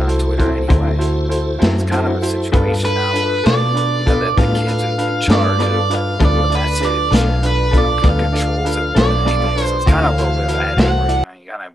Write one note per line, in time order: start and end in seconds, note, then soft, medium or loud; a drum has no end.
0.00 0.67 C2 medium
0.00 2.50 E4 medium
0.00 2.50 F#4 medium
0.00 2.50 A4 medium
0.00 2.50 C5 medium
0.07 0.30 E4 medium
0.07 0.31 F#4 medium
0.07 0.31 A4 medium
0.07 0.31 C5 medium
0.07 closed hi-hat medium
0.37 0.58 F#3 soft
0.37 0.57 C4 soft
0.37 0.61 E4 medium
0.37 0.57 E4 soft
0.37 0.61 F#4 medium
0.37 0.61 A4 medium
0.37 0.61 C5 medium
0.37 kick medium
0.37 closed hi-hat medium
0.67 1.59 D2 medium
0.67 0.87 D3 medium
0.67 0.88 F#3 medium
0.67 0.88 C4 medium
0.67 0.91 E4 medium
0.67 0.88 E4 medium
0.67 0.91 F#4 medium
0.67 0.91 A4 soft
0.67 0.92 C5 medium
0.67 kick loud
0.67 closed hi-hat medium
0.98 1.22 E4 medium
0.98 1.22 F#4 medium
0.98 1.22 A4 medium
0.98 1.22 C5 medium
0.98 closed hi-hat medium
1.28 1.52 E4 medium
1.28 1.53 F#4 soft
1.28 1.53 A4 soft
1.28 1.53 C5 medium
1.28 closed hi-hat soft
1.58 2.51 F#2 medium
1.58 1.80 C4 soft
1.58 1.83 E4 medium
1.58 1.79 E4 soft
1.58 1.83 F#4 medium
1.58 1.83 A4 medium
1.58 1.83 C5 medium
1.58 closed hi-hat medium
1.63 1.80 F#3 soft
1.63 snare medium
1.91 2.10 D3 medium
1.91 2.10 F#3 medium
1.91 2.11 C4 medium
1.91 2.14 E4 medium
1.91 2.11 E4 medium
1.91 2.15 F#4 soft
1.91 2.14 A4 soft
1.91 2.14 C5 medium
1.91 2.05 A5 soft
1.91 closed hi-hat medium
2.07 2.21 F#5 soft
2.22 2.45 E4 medium
2.22 2.45 F#4 soft
2.22 2.45 A4 soft
2.22 2.45 C5 medium
2.22 2.51 E5 soft
2.22 closed hi-hat medium
2.52 3.42 G2 medium
2.52 2.71 G3 medium
2.52 2.71 B3 medium
2.52 2.75 D4 medium
2.52 6.17 D4 medium
2.52 2.76 F4 medium
2.52 2.71 F4 medium
2.52 6.17 F4 medium
2.52 2.76 A4 medium
2.52 2.71 A4 medium
2.52 6.17 A4 medium
2.52 2.76 B4 medium
2.52 6.17 B4 medium
2.52 kick medium
2.52 closed hi-hat medium
2.83 3.06 D4 soft
2.83 3.06 F4 soft
2.83 3.06 A4 soft
2.83 3.07 B4 medium
2.83 3.46 B4 medium
2.83 closed hi-hat medium
3.13 3.37 D4 soft
3.13 3.37 F4 soft
3.13 3.37 A4 soft
3.13 3.37 B4 medium
3.13 closed hi-hat medium
3.44 4.34 B2 medium
3.44 3.64 B3 soft
3.44 3.68 D4 soft
3.44 3.68 F4 soft
3.44 3.63 F4 soft
3.44 3.63 A4 soft
3.44 3.68 A4 soft
3.44 3.68 D5 medium
3.44 4.39 D5 medium
3.44 snare medium
3.44 closed hi-hat medium
3.74 3.98 D4 medium
3.74 3.98 F4 soft
3.74 3.98 A4 soft
3.74 3.98 B4 medium
3.74 closed hi-hat medium
4.06 4.25 B3 soft
4.06 4.29 D4 soft
4.06 4.29 F4 soft
4.06 4.25 F4 soft
4.06 4.24 A4 soft
4.06 4.29 A4 soft
4.06 4.29 B4 medium
4.06 kick medium
4.06 closed hi-hat medium
4.36 5.26 A2 medium
4.36 4.55 G3 medium
4.36 4.55 B3 medium
4.36 4.59 D4 soft
4.36 4.59 F4 soft
4.36 4.56 F4 medium
4.36 4.60 A4 soft
4.36 4.56 A4 medium
4.36 4.60 B4 soft
4.36 5.31 F5 medium
4.36 kick loud
4.36 snare soft
4.36 closed hi-hat medium
4.67 4.90 D4 soft
4.67 4.90 F4 soft
4.67 4.90 A4 soft
4.67 4.90 B4 medium
4.67 closed hi-hat medium
4.98 5.21 D4 soft
4.98 5.21 F4 soft
4.98 5.21 A4 soft
4.98 5.21 B4 medium
4.98 closed hi-hat soft
5.28 6.17 G2 medium
5.28 5.48 B3 soft
5.28 5.51 D4 soft
5.28 5.51 F4 soft
5.28 5.48 F4 soft
5.28 5.51 A4 soft
5.28 5.47 A4 soft
5.28 5.51 B4 medium
5.28 5.61 D5 medium
5.28 snare medium
5.28 closed hi-hat medium
5.59 5.77 G3 medium
5.59 5.78 B3 medium
5.59 5.82 D4 soft
5.59 5.82 F4 soft
5.59 5.78 F4 medium
5.59 5.82 A4 soft
5.59 5.78 A4 medium
5.59 5.82 B4 medium
5.59 5.92 D5 medium
5.59 closed hi-hat soft
5.90 6.12 D4 soft
5.90 6.12 F4 soft
5.90 6.13 A4 soft
5.90 6.13 B4 medium
5.90 closed hi-hat medium
5.95 6.23 F5 medium
6.20 7.09 D2 medium
6.20 6.38 G3 medium
6.20 6.39 B3 medium
6.20 6.43 D4 medium
6.20 6.43 F4 medium
6.20 6.39 F4 medium
6.20 6.43 A4 medium
6.20 6.39 A4 medium
6.20 6.43 B4 medium
6.20 6.51 C5 soft
6.20 kick loud
6.20 closed hi-hat medium
6.25 6.54 D5 medium
6.50 6.73 D4 soft
6.50 6.73 F4 soft
6.50 9.83 F4 medium
6.50 6.73 A4 soft
6.50 9.83 A4 medium
6.50 9.83 B4 medium
6.50 6.73 D5 medium
6.50 9.83 D5 medium
6.50 closed hi-hat soft
6.55 6.84 B4 medium
6.80 7.03 D4 soft
6.80 7.04 F4 soft
6.80 7.04 A4 soft
6.80 7.04 B4 medium
6.80 closed hi-hat medium
6.85 7.14 D5 medium
7.11 8.00 B1 medium
7.11 7.30 B3 soft
7.11 7.34 D4 soft
7.11 7.34 F4 soft
7.11 7.30 F4 soft
7.11 7.29 A4 soft
7.11 7.34 A4 soft
7.11 7.34 B4 medium
7.11 7.44 F5 medium
7.11 snare medium
7.11 closed hi-hat medium
7.43 7.65 D4 soft
7.43 7.65 F4 soft
7.43 7.66 A4 soft
7.43 7.65 B4 medium
7.43 7.75 B4 medium
7.43 closed hi-hat medium
7.71 7.92 B3 soft
7.71 7.95 D4 soft
7.71 7.91 F4 soft
7.71 7.96 F4 soft
7.71 7.90 A4 soft
7.71 7.96 A4 soft
7.71 7.96 B4 medium
7.71 kick medium
7.71 closed hi-hat medium
7.78 8.06 D5 medium
8.02 8.92 D2 medium
8.02 8.22 G3 medium
8.02 8.22 B3 medium
8.02 8.25 D4 soft
8.02 8.25 F4 soft
8.02 8.22 F4 medium
8.02 8.25 A4 soft
8.02 8.22 A4 medium
8.02 8.26 B4 medium
8.02 kick loud
8.02 closed hi-hat medium
8.09 8.98 F5 medium
8.32 8.56 D4 soft
8.32 8.56 F4 soft
8.32 8.56 A4 soft
8.32 8.56 D5 medium
8.32 closed hi-hat medium
8.64 8.87 D4 medium
8.64 8.87 F4 soft
8.64 8.87 A4 soft
8.64 8.87 B4 medium
8.64 closed hi-hat medium
8.95 9.84 B1 medium
8.95 9.14 B3 soft
8.95 9.18 D4 medium
8.95 9.18 F4 soft
8.95 9.14 F4 soft
8.95 9.13 A4 soft
8.95 9.18 A4 soft
8.95 9.18 B4 medium
8.95 9.64 D5 medium
8.95 snare medium
8.95 closed hi-hat medium
9.25 9.44 G3 medium
9.25 9.44 B3 medium
9.25 9.48 D4 soft
9.25 9.48 F4 soft
9.25 9.44 F4 medium
9.25 9.48 A4 soft
9.25 9.45 A4 medium
9.25 9.48 D5 medium
9.25 closed hi-hat medium
9.55 9.78 D4 soft
9.55 9.78 F4 soft
9.55 9.79 A4 soft
9.55 9.79 B4 medium
9.55 closed hi-hat medium
9.64 9.88 C5 medium
9.86 10.76 D2 medium
9.86 10.05 D3 medium
9.86 11.24 E3 medium
9.86 10.05 C4 medium
9.86 10.05 E4 medium
9.86 10.10 E4 medium
9.86 10.10 F#4 soft
9.86 11.24 F#4 medium
9.86 10.05 F#4 medium
9.86 10.10 A4 medium
9.86 11.24 A4 medium
9.86 11.24 C5 medium
9.86 10.10 C5 medium
9.86 10.80 F5 medium
9.86 kick medium
9.86 closed hi-hat medium
10.18 10.40 E4 soft
10.18 10.40 F#4 soft
10.18 10.41 A4 soft
10.18 10.40 C5 medium
10.18 closed hi-hat soft
10.47 10.70 E4 soft
10.47 10.70 F#4 soft
10.47 10.71 A4 soft
10.47 10.70 B4 medium
10.47 closed hi-hat medium
10.77 11.24 C2 medium
10.77 10.96 C4 soft
10.77 10.96 E4 soft
10.77 11.01 E4 soft
10.77 10.96 F#4 medium
10.77 11.01 F#4 soft
10.77 11.01 A4 soft
10.77 11.01 C5 medium
10.77 11.24 F#5 medium
10.77 snare loud
10.77 closed hi-hat medium
11.08 11.24 E4 medium
11.08 11.24 F#4 soft
11.08 11.24 A4 soft
11.08 11.24 D5 medium
11.08 closed hi-hat medium